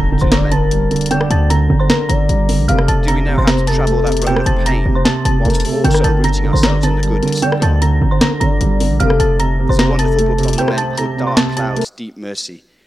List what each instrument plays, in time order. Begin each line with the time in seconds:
Already playing: 808-style bass G1, grand piano D3, synth bell A#5 A#6, impact
0.12 grand piano D3
0.21 808-style bass G1, synth bell C5 C6
0.32 grand piano D3, soft synth lead D5, synth bell A#5 A#6, cross-stick, snare, closed hi-hat
0.52 grand piano D3, soft synth lead A#4, synth bell A5 A6, closed hi-hat
0.71 grand piano G3, closed hi-hat
0.91 grand piano D3, closed hi-hat
0.96 closed hi-hat
1.01 closed hi-hat
1.06 closed hi-hat
1.11 grand piano D3, soft synth lead D5, synth bell G5 G6, closed hi-hat
1.21 cross-stick
1.30 808-style bass D2, synth bell A5 A6, closed hi-hat
1.50 grand piano D3, synth bell A#5 A#6, closed hi-hat
1.70 808-style bass G1, grand piano D3
1.80 synth bell C5 C6
1.89 grand piano D3, soft synth lead A#4, synth bell A#5 A#6, cross-stick, snare, closed hi-hat
2.09 808-style bass G1, grand piano D3, soft synth lead D5, synth bell A#5 A#6, closed hi-hat
2.29 808-style bass G1, grand piano G3, closed hi-hat
2.49 grand piano D3, open hi-hat
2.59 808-style bass A#1
2.68 808-style bass F1, grand piano C3, soft synth lead A4, synth bell F5 F6, closed hi-hat
2.79 cross-stick
2.88 808-style bass F1, synth bell A5 A6, closed hi-hat
3.08 grand piano C3, synth bell A#5 A#6, closed hi-hat
3.28 grand piano C3
3.38 808-style bass F1, synth bell C5 C6
3.47 grand piano C3, soft synth lead C5, synth bell A#5 A#6, cross-stick, snare, closed hi-hat
3.67 grand piano C3, soft synth lead A4, synth bell A5 A6, closed hi-hat
3.87 grand piano A3, closed hi-hat
4.07 grand piano C3, closed hi-hat
4.12 closed hi-hat
4.17 closed hi-hat
4.22 closed hi-hat
4.26 grand piano C3, soft synth lead C5, synth bell G5 G6, closed hi-hat
4.36 cross-stick
4.46 808-style bass F1, synth bell A5 A6, closed hi-hat
4.66 grand piano C3, synth bell A#5 A#6, closed hi-hat
4.85 808-style bass F1, grand piano C3
4.95 synth bell C5 C6
5.05 grand piano C3, synth bell A5 A6, snare, closed hi-hat
5.25 808-style bass F1, grand piano C3, synth bell A5 A6, closed hi-hat
5.45 808-style bass F1, grand piano A3, soft synth lead A#4, closed hi-hat
5.50 closed hi-hat
5.55 closed hi-hat
5.60 closed hi-hat
5.64 grand piano C3, soft synth lead A4, open hi-hat
5.84 808-style bass G1, grand piano D3, soft synth lead A#4, synth bell G5 G6, closed hi-hat
5.94 cross-stick
6.04 808-style bass G1, synth bell A5 A6, closed hi-hat
6.24 grand piano D3, synth bell A#5 A#6, closed hi-hat
6.44 grand piano D3
6.53 808-style bass G1, synth bell C5 C6
6.63 grand piano D3, soft synth lead D5, synth bell A#5 A#6, cross-stick, snare, closed hi-hat
6.83 grand piano D3, soft synth lead A#4, synth bell A5 A6, closed hi-hat
7.03 grand piano G3, closed hi-hat
7.23 grand piano D3, closed hi-hat
7.28 closed hi-hat
7.32 closed hi-hat
7.37 closed hi-hat
7.42 grand piano D3, soft synth lead D5, synth bell G5 G6, closed hi-hat
7.52 cross-stick
7.62 808-style bass D2, synth bell A5 A6, closed hi-hat
7.82 grand piano D3, synth bell A#5 A#6, closed hi-hat
8.01 808-style bass G1, grand piano D3
8.11 synth bell C5 C6
8.21 grand piano D3, soft synth lead A#4, synth bell A#5 A#6, cross-stick, snare, closed hi-hat
8.40 808-style bass G1, grand piano D3, soft synth lead D5, synth bell A#5 A#6, closed hi-hat
8.61 808-style bass G1, grand piano G3, closed hi-hat
8.80 grand piano D3, open hi-hat
8.90 808-style bass A#1
9.00 808-style bass F1, grand piano C3, soft synth lead A4, synth bell F5 F6, closed hi-hat
9.10 cross-stick
9.20 808-style bass F1, synth bell A5 A6, closed hi-hat
9.39 grand piano C3, synth bell A#5 A#6, closed hi-hat
9.59 grand piano C3
9.69 808-style bass F1, synth bell C5 C6
9.79 grand piano C3, soft synth lead C5, synth bell A#5 A#6, cross-stick, snare, closed hi-hat
9.99 grand piano C3, soft synth lead A4, synth bell A5 A6, closed hi-hat
10.19 grand piano A3, closed hi-hat
10.38 grand piano C3, closed hi-hat
10.43 closed hi-hat
10.48 closed hi-hat
10.53 closed hi-hat
10.58 grand piano C3, soft synth lead C5, synth bell G5 G6, closed hi-hat
10.68 cross-stick
10.77 synth bell A5 A6, closed hi-hat
10.97 grand piano C3, synth bell A#5 A#6, closed hi-hat
11.17 grand piano C3
11.27 synth bell C5 C6
11.37 grand piano C3, synth bell A5 A6, snare, closed hi-hat
11.57 grand piano C3, synth bell A5 A6, closed hi-hat
11.76 grand piano A3, soft synth lead A#4, closed hi-hat
11.81 closed hi-hat